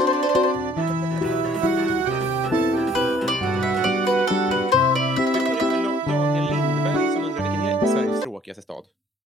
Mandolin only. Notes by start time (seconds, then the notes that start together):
0.07 C5
0.13 C5
0.23 C5
0.29 C5
0.35 C5
0.43 C5
2.95 B4
3.28 D5
3.63 E5
3.84 D5
4.07 B4
4.27 A4
4.51 B4
4.72 C5
4.95 D5
5.16 E5
5.27 E5
5.34 E5
5.40 E5
5.45 E5
5.54 E5
5.60 E5
5.70 E5
8.21 C5